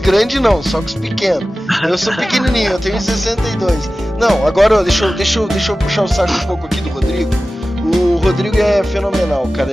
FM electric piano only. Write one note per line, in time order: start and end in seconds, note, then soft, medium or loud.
0.00 2.12 A3 medium
0.00 2.13 E4 medium
0.00 2.13 G4 medium
0.00 2.14 C#5 medium
2.46 3.95 A3 medium
2.46 3.96 E4 medium
2.46 3.96 G4 medium
2.46 3.96 C#5 medium
3.98 4.87 A3 medium
3.98 4.89 E4 soft
3.98 4.90 G4 soft
3.98 4.90 C#5 medium
4.88 6.97 A3 medium
4.88 6.98 D4 medium
4.88 6.98 F4 medium
4.88 6.98 D5 medium
7.01 8.50 A#3 medium
7.01 8.50 E4 medium
7.01 8.51 G4 medium
7.01 8.51 C5 medium
8.53 9.44 A#3 medium
8.53 9.44 E4 soft
8.53 9.44 G4 soft
8.53 9.44 C5 medium
9.43 9.69 A3 medium
9.43 9.69 D4 medium
9.43 9.69 F4 medium
9.43 9.69 D5 medium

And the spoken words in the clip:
grandes não, só com os pequenos. Eu sou pequenininho, eu tenho 62. Não, agora deixa eu, deixa, eu, deixa eu puxar o saco um pouco aqui do Rodrigo. O Rodrigo é fenomenal, cara.